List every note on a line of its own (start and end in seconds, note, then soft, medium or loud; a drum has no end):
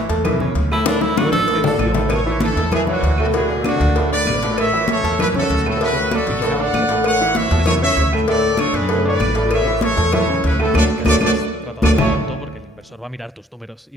0.09 0.53 E2 medium
0.09 0.22 A3 medium
0.09 0.22 A4 medium
0.09 0.22 A5 medium
0.09 cowbell medium
0.09 high conga soft
0.25 0.38 E3 medium
0.25 0.38 E4 medium
0.25 0.38 E5 medium
0.25 cowbell loud
0.25 high conga soft
0.25 low conga medium
0.25 claves medium
0.40 0.66 C#3 medium
0.40 0.66 C#4 medium
0.40 0.66 C#5 medium
0.40 high conga soft
0.40 low conga medium
0.55 1.27 D2 medium
0.55 cowbell medium
0.55 high conga soft
0.72 0.84 A2 medium
0.72 0.84 A3 medium
0.72 0.89 E4 loud
0.72 0.85 A4 medium
0.72 high conga soft
0.72 claves medium
0.86 1.13 A2 medium
0.86 1.13 A3 medium
0.86 1.03 D4 medium
0.86 1.13 A4 medium
0.86 cowbell loud
0.86 high bongo loud
0.86 high conga soft
1.01 1.19 E4 loud
1.01 high bongo medium
1.01 high conga soft
1.17 1.43 D3 medium
1.17 1.44 D4 medium
1.17 1.31 F#4 medium
1.17 1.44 D5 medium
1.17 cowbell medium
1.17 high bongo medium
1.17 high conga loud
1.17 claves medium
1.32 1.76 A1 medium
1.32 1.61 A4 loud
1.32 cowbell medium
1.32 high bongo medium
1.32 high conga soft
1.48 1.62 A2 medium
1.48 1.62 A3 medium
1.48 1.62 A4 medium
1.48 cowbell loud
1.48 high conga soft
1.63 1.89 D3 medium
1.63 1.89 D4 medium
1.63 2.08 F#4 medium
1.63 2.08 A4 medium
1.63 1.90 D5 medium
1.63 low bongo loud
1.63 high conga soft
1.78 2.51 A1 medium
1.78 cowbell medium
1.78 high conga medium
1.78 claves medium
1.94 2.07 A2 medium
1.94 2.08 A3 medium
1.94 2.08 A4 medium
1.94 cowbell medium
1.94 low bongo medium
1.94 high conga soft
2.10 2.39 A4 medium
2.10 2.40 C#5 medium
2.10 cowbell loud
2.10 high conga soft
2.10 claves medium
2.25 2.51 E3 medium
2.25 2.52 E4 medium
2.25 2.52 E5 medium
2.25 high conga soft
2.40 2.71 E4 medium
2.40 2.71 A4 medium
2.40 cowbell medium
2.40 high conga loud
2.56 2.99 E2 medium
2.56 2.70 A3 medium
2.56 2.70 A4 medium
2.56 2.70 A5 medium
2.56 cowbell medium
2.56 high conga soft
2.72 2.85 E3 medium
2.72 2.85 E4 medium
2.72 2.81 E4 medium
2.72 2.81 G#4 medium
2.72 2.86 E5 medium
2.72 cowbell loud
2.72 high conga soft
2.72 low conga loud
2.72 claves medium
2.87 3.13 E3 medium
2.87 3.17 D4 medium
2.87 3.14 E4 medium
2.87 3.17 F#4 medium
2.87 3.14 C#5 medium
2.87 high conga soft
2.87 low conga medium
3.03 3.75 D2 medium
3.03 cowbell medium
3.03 high conga soft
3.18 3.31 A2 medium
3.18 3.32 A3 medium
3.18 3.27 D4 medium
3.18 3.27 F#4 medium
3.18 3.32 A4 medium
3.18 high conga soft
3.18 claves medium
3.33 3.59 A2 medium
3.33 3.60 A3 medium
3.33 3.63 D4 medium
3.33 3.60 F#4 medium
3.33 3.63 G#4 medium
3.33 cowbell loud
3.33 high conga soft
3.49 high conga soft
3.64 3.90 D3 medium
3.64 3.90 D4 medium
3.64 4.09 D4 medium
3.64 4.08 F#4 medium
3.64 3.91 D5 medium
3.64 cowbell medium
3.64 high conga loud
3.64 claves medium
3.80 4.23 D2 loud
3.80 cowbell medium
3.80 high conga soft
3.96 4.08 A2 medium
3.96 4.09 A3 medium
3.96 4.09 A4 medium
3.96 cowbell loud
3.96 high conga soft
4.11 4.37 D3 medium
4.11 4.37 D4 medium
4.11 4.54 B4 medium
4.11 4.55 D5 loud
4.11 4.37 D5 medium
4.11 high conga soft
4.26 4.98 A1 medium
4.26 cowbell medium
4.26 high conga medium
4.26 claves medium
4.41 4.68 A2 medium
4.41 4.68 A3 medium
4.41 4.68 A4 medium
4.41 cowbell medium
4.41 high conga soft
4.57 4.87 C#5 medium
4.57 4.87 E5 loud
4.57 cowbell loud
4.57 high conga soft
4.57 claves medium
4.73 4.98 E3 medium
4.73 4.99 E4 medium
4.73 4.99 E5 medium
4.73 high conga soft
4.88 5.18 A4 medium
4.88 5.18 C#5 loud
4.88 cowbell medium
4.88 high conga loud
5.03 5.47 E2 medium
5.03 5.16 A3 medium
5.03 5.17 A4 medium
5.03 5.17 A5 medium
5.03 cowbell medium
5.03 high conga soft
5.19 5.33 E3 medium
5.19 5.27 E4 medium
5.19 5.33 E4 medium
5.19 5.27 B4 loud
5.19 5.33 E5 medium
5.19 cowbell loud
5.19 high conga soft
5.19 low conga medium
5.19 claves medium
5.34 5.60 C#3 medium
5.34 5.60 C#4 medium
5.34 5.64 F#4 medium
5.34 5.64 A4 medium
5.34 5.61 C#5 medium
5.34 high conga soft
5.34 low conga medium
5.50 6.22 D2 medium
5.50 cowbell medium
5.50 high conga soft
5.64 5.79 A2 medium
5.64 5.79 A3 medium
5.64 5.81 F#4 medium
5.64 5.79 A4 medium
5.64 5.81 A4 medium
5.64 high conga soft
5.64 claves medium
5.81 6.07 A2 medium
5.81 6.07 A3 medium
5.81 6.11 F#4 medium
5.81 6.08 A4 medium
5.81 6.11 B4 loud
5.81 cowbell loud
5.81 high conga soft
5.96 high conga soft
6.11 6.38 D3 medium
6.11 6.39 D4 medium
6.11 6.59 F#4 medium
6.11 6.59 A4 loud
6.11 6.39 D5 medium
6.11 cowbell medium
6.11 high conga loud
6.11 claves medium
6.27 6.70 A1 medium
6.27 cowbell medium
6.27 high conga soft
6.42 6.56 A2 medium
6.42 6.56 A3 medium
6.42 6.56 A4 medium
6.42 cowbell loud
6.42 high conga soft
6.58 6.84 D3 medium
6.58 6.84 D4 medium
6.58 7.05 D5 medium
6.58 6.85 D5 medium
6.58 7.05 F#5 loud
6.58 high conga soft
6.74 7.45 A1 medium
6.74 cowbell medium
6.74 high conga medium
6.74 claves medium
6.89 7.15 A2 medium
6.89 7.15 A3 medium
6.89 7.15 A4 medium
6.89 cowbell medium
6.89 high conga soft
7.04 7.34 C#5 medium
7.04 7.34 F#5 loud
7.04 cowbell loud
7.04 high conga soft
7.04 claves medium
7.20 7.46 E3 medium
7.20 7.46 E4 medium
7.20 7.46 E5 medium
7.20 high conga soft
7.35 7.66 C#5 medium
7.35 7.66 E5 loud
7.35 cowbell medium
7.35 high conga loud
7.51 7.94 E2 loud
7.51 7.64 A3 medium
7.51 7.64 A4 medium
7.51 7.64 A5 medium
7.51 cowbell medium
7.51 high conga soft
7.66 7.79 E3 medium
7.66 7.79 E4 medium
7.66 7.74 A4 medium
7.66 7.74 C#5 loud
7.66 7.80 E5 medium
7.66 cowbell loud
7.66 high conga soft
7.66 low conga medium
7.66 claves medium
7.81 8.08 C#3 medium
7.81 8.08 C#4 medium
7.81 8.10 C#5 medium
7.81 8.08 C#5 medium
7.81 8.10 E5 loud
7.81 high conga soft
7.97 8.69 D2 medium
7.97 cowbell medium
7.97 high conga soft
8.12 8.25 A2 medium
8.12 8.25 A3 medium
8.12 8.26 A4 medium
8.12 high conga soft
8.12 claves medium
8.27 8.54 A2 medium
8.27 8.54 A3 medium
8.27 8.56 A4 medium
8.27 8.54 A4 medium
8.27 8.57 D5 loud
8.27 cowbell loud
8.27 high conga soft
8.43 high conga soft
8.57 8.84 D3 medium
8.57 8.85 D4 medium
8.57 8.74 A4 medium
8.57 8.74 C#5 loud
8.57 8.85 D5 medium
8.57 cowbell medium
8.57 high conga loud
8.57 claves medium
8.73 9.17 F#2 medium
8.73 9.05 G#4 medium
8.73 9.05 B4 loud
8.73 cowbell medium
8.73 high conga soft
8.89 9.02 A2 medium
8.89 9.02 A3 medium
8.89 9.02 A4 medium
8.89 cowbell loud
8.89 high conga soft
9.05 9.30 D3 medium
9.05 9.30 D4 medium
9.05 9.49 B4 medium
9.05 9.31 D5 medium
9.05 9.49 D5 loud
9.05 high conga soft
9.20 9.92 A1 loud
9.20 cowbell medium
9.20 high conga medium
9.20 claves medium
9.35 9.61 A2 medium
9.35 9.61 A3 medium
9.35 9.61 A4 medium
9.35 cowbell medium
9.35 high conga soft
9.51 9.81 C#5 medium
9.51 9.81 E5 loud
9.51 cowbell loud
9.51 high conga soft
9.51 claves medium
9.66 9.92 E3 medium
9.66 9.92 E4 medium
9.66 9.92 E5 medium
9.66 high conga soft
9.81 10.13 A4 medium
9.81 10.13 C#5 loud
9.81 cowbell medium
9.81 high conga loud
9.97 10.41 E2 loud
9.97 10.10 A3 medium
9.97 10.10 A4 medium
9.97 10.10 A5 medium
9.97 cowbell medium
9.97 high conga soft
10.12 10.26 E3 medium
10.12 10.26 E4 medium
10.12 10.43 A4 medium
10.12 10.42 C#5 loud
10.12 10.26 E5 medium
10.12 cowbell loud
10.12 high conga soft
10.12 low conga loud
10.12 claves medium
10.29 10.54 C#3 medium
10.29 10.54 C#4 medium
10.29 10.54 C#5 medium
10.29 high conga soft
10.44 10.73 D2 medium
10.44 10.59 E4 medium
10.44 10.59 B4 medium
10.44 cowbell medium
10.44 high conga soft
10.59 10.72 A2 medium
10.59 10.73 A3 medium
10.59 10.75 F#4 medium
10.59 10.73 A4 medium
10.59 10.75 A4 medium
10.59 high conga soft
10.59 claves medium
10.74 10.86 D2 loud
10.74 10.85 F#3 loud
10.74 10.85 A3 medium
10.74 10.85 D4 loud
10.74 10.83 F#4 medium
10.74 10.84 A4 loud
10.74 10.83 D5 medium
10.74 cowbell loud
10.74 high conga medium
10.74 claves loud
11.05 11.17 D2 loud
11.05 11.16 F#3 loud
11.05 11.16 A3 loud
11.05 11.16 D4 loud
11.05 11.15 F#4 loud
11.05 11.15 A4 loud
11.05 11.15 D5 loud
11.05 cowbell loud
11.05 high conga loud
11.05 claves loud
11.21 11.31 F#3 medium
11.21 11.31 A3 medium
11.21 11.32 D4 loud
11.21 11.31 F#4 medium
11.21 11.30 A4 medium
11.21 11.31 D5 medium
11.21 cowbell medium
11.21 high conga loud
11.21 claves loud
11.82 11.95 D2 loud
11.82 11.93 F#3 medium
11.82 11.93 A3 medium
11.82 11.93 D4 medium
11.82 11.91 F#4 medium
11.82 11.90 A4 medium
11.82 11.91 D5 loud
11.82 cowbell loud
11.82 high conga loud
11.82 claves loud
11.98 12.13 A1 loud
11.98 12.13 A3 medium
11.98 12.13 E4 medium
11.98 12.13 A4 medium
11.98 12.13 C#5 medium
11.98 12.13 E5 medium
11.98 12.13 A5 medium
11.98 low bongo loud
11.98 low conga medium
11.98 claves loud